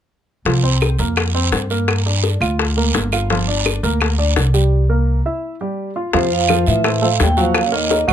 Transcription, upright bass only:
0.45 C2
0.99 F2
1.52 G2
2.41 D2
2.95 G1
3.83 D2
4.36 C2
6.14 F2
6.68 A2
7.20 D#2
8.08 G#1

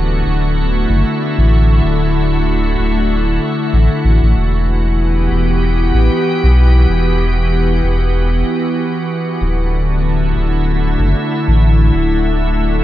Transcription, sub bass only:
Already playing: D1
0.26 D1
0.89 F#1
1.38 A1
1.84 D1
2.78 D1
3.73 A1
4.04 A1
4.22 A1
4.37 E1
5.31 E1
5.94 A1
6.43 B1
6.89 E1
7.83 E1
9.41 D1
10.36 D1
10.99 F#1
11.48 A1
11.94 D1

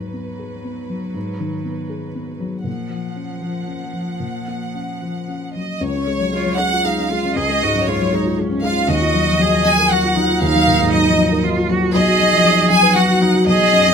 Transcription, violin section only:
Already playing: B4
2.64 F#5
5.55 D#5
5.81 C#5
6.58 F#5
6.83 F5
7.36 D#5
7.87 C#5
8.64 F5
8.90 D#5
9.66 G#5
9.91 F#5
10.42 F5
10.92 D#5
11.94 D#5
12.71 G#5
12.96 F#5
13.48 D#5

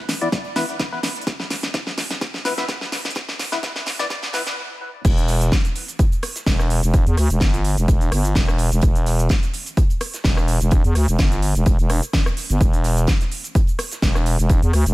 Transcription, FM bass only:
5.05 E1
6.46 E1
6.83 E1
7.07 E2
7.18 D2
7.30 E1
7.41 G1
7.78 E1
7.88 E1
8.12 G1
8.36 E1
8.72 E1
8.83 E1
10.25 E1
10.61 E1
10.85 E2
10.95 D2
11.08 E1
11.19 G1
11.55 E1
11.66 E1
11.79 E1
12.50 G1
12.61 E1
14.02 E1
14.39 E1
14.63 E2
14.73 D2
14.86 E1

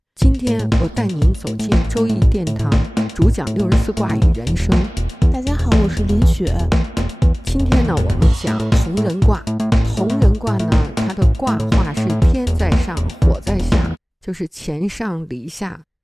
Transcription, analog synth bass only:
0.22 A1
0.47 A2
0.59 A2
0.72 A1
0.97 A2
1.22 A1
1.47 A2
1.59 A2
1.72 A1
1.97 A2
2.09 A2
2.22 A1
2.47 A2
2.59 A2
2.72 A1
2.97 A2
3.22 A1
3.47 A2
3.59 A2
3.72 A1
3.97 A2
4.09 A2
4.22 E2
4.47 E1
4.59 E1
4.72 E2
4.97 E1
5.22 E2
5.47 E1
5.59 E1
5.72 E2
5.97 E1
6.09 E1
6.22 E2
6.47 E1
6.60 E1
6.72 E2
6.97 E1
7.22 E2
7.47 E1
7.60 E1
7.72 E2
7.97 E1
8.10 E1
8.22 A1
8.47 A2
8.60 A2
8.72 A1
8.97 A2
9.22 A1
9.47 A2
9.60 A2
9.72 A1
9.97 A2
10.10 A2
10.22 A1
10.47 A2
10.60 A2
10.72 A1
10.97 A2
11.22 A1
11.47 A2
11.59 A2
11.72 A1
11.97 A2
12.09 A2
12.22 E2
12.47 E1
12.59 E1
12.72 E2
12.97 E1
13.22 E2
13.47 E1
13.60 E1
13.72 E2

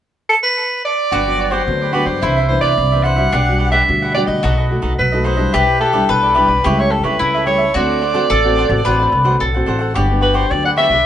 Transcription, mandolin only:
1.12 F#4
2.22 E4
3.32 D4
4.43 F#4
5.54 G4
6.09 B4
6.64 G4
7.19 E4
7.74 F#4
8.30 A4
8.85 B4
9.40 A4
9.95 G4

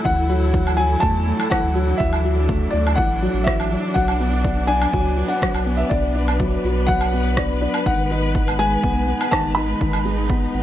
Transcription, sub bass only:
0.06 D2
1.03 E2
1.63 D2
2.00 D2
2.74 D2
2.98 A1
3.34 A1
3.96 B1
4.93 C#2
5.54 B1
5.91 B1
6.64 B1
7.86 G#1
8.84 B1
9.44 G#1
9.81 G#1
10.54 G#1

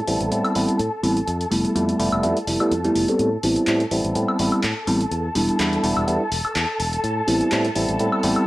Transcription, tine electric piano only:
0.07 G3 B3 C4 E4
0.31 G3 B3 C4 E4
0.55 G3 B3 C4 E4
1.03 G3 B3 C4 E4
1.51 G3 A3 B3 E4
1.75 G3 A3 B3 E4
1.99 G3 A3 B3 E4
2.23 G3 A3 B3 E4
2.47 G3 A3 B3 E4
2.60 G3 A3 B3 E4
2.84 G3 A3 B3 E4
3.08 G3 B3 C4 A4
3.43 G3 B3 C4 E4
3.68 G3 B3 C4 E4
3.91 G3 B3 C4 E4
4.15 G3 B3 C4 E4
4.39 G3 B3 C4 E4
4.87 G3 B3 C4 E4
5.35 G3 B3 D4 E4
5.59 G3 B3 D4 E4
5.83 G3 B3 D4 E4
6.07 G3 B3 D4 E4
7.27 G3 B3 C4 E4
7.51 G3 B3 C4 E4
7.75 G3 B3 C4 E4
7.99 G3 B3 C4 E4
8.23 G3 B3 C4 E4

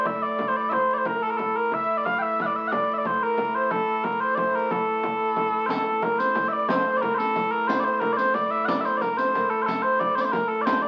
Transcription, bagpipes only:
0.07 E5
0.23 D5
0.48 C5
0.56 D5
0.70 C5 E5
0.94 D5
0.98 C5
1.06 A#4
1.23 A4
1.30 A#4
1.37 A4
1.56 A#4
1.74 E5
1.98 D5
2.05 F5
2.19 E5 G5
2.42 F#5
2.46 D5
2.56 E5
2.68 F#5
2.72 D5
2.94 E5
2.98 D5
3.07 C5
3.23 A#4
3.55 C5
3.71 A4
4.04 A#4
4.20 C5
4.35 C5 D5
4.55 A#4
4.72 A4
5.66 A4 C5
6.03 A#4
6.19 C5
6.48 E5
6.53 D5
6.68 C5
6.97 D5
7.01 A#4
7.14 A4 C5
7.51 A#4
7.68 C5
7.80 D5
7.84 C5
8.00 A#4
8.13 D5
8.17 C5
8.34 D5
8.51 E5
8.65 D5 F#5
8.81 E5
8.85 C5
8.97 D5
9.02 A#4
9.18 C5
9.50 A4
9.62 C5
9.66 A4
9.83 C5
9.99 D5
10.15 C5
10.21 C5 D5
10.32 A#4
10.48 A4
10.62 C5 D5
10.82 D5

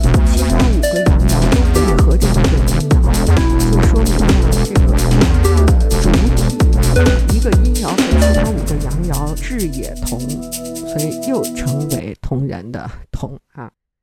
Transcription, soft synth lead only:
0.83 D5
0.96 D5
1.76 G4
1.88 G4
3.37 E4
5.45 G4
5.57 G4
6.96 B4
7.06 B4
8.22 D5
8.34 D5

